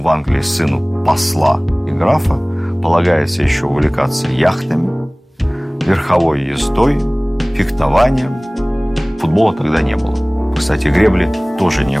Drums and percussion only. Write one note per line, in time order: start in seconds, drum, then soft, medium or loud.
0.28 kick loud
0.67 closed hi-hat medium
1.46 closed hi-hat medium
1.68 kick medium
2.25 kick medium
2.25 closed hi-hat medium
3.05 closed hi-hat medium
3.43 kick loud
3.82 kick medium
3.82 closed hi-hat medium
4.25 snare loud
4.62 closed hi-hat medium
5.40 kick medium
5.40 closed hi-hat medium
5.81 snare medium
6.20 closed hi-hat medium
6.60 closed hi-hat medium
6.60 shaker medium
6.82 shaker soft
6.99 shaker soft
7.40 snare loud
7.40 closed hi-hat medium
7.40 shaker medium
7.61 shaker soft
7.77 shaker soft
8.18 closed hi-hat medium
8.18 shaker medium
8.43 shaker soft
8.56 shaker soft
8.96 snare loud
8.96 closed hi-hat medium
8.96 shaker medium
9.18 shaker medium
9.37 shaker soft
9.76 closed hi-hat medium
9.76 shaker medium
9.98 shaker soft
10.15 shaker soft
10.56 snare loud
10.56 closed hi-hat medium
10.56 shaker medium
10.78 shaker soft
10.94 shaker soft
11.34 closed hi-hat medium
11.34 shaker medium
11.59 shaker soft
11.73 shaker soft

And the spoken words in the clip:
в Англии сыну посла и графа, полагается еще увлекаться яхтами, верховой ездой, фехтованием. Футбола тогда не было. Кстати, гребли тоже не